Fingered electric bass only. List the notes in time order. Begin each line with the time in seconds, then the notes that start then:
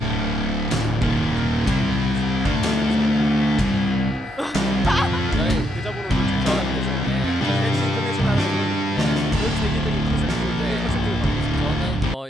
Already playing: D1
0.72 D1
1.02 D#1
1.67 C2
2.45 D2
3.59 C2
4.55 C2
4.84 F2
5.32 D2
6.11 C2
7.07 C2
7.24 F2
7.42 G2
8.19 C2
8.37 G2
8.97 D2
9.32 D1
10.28 A#1
11.24 D1
11.84 D1
12.02 C2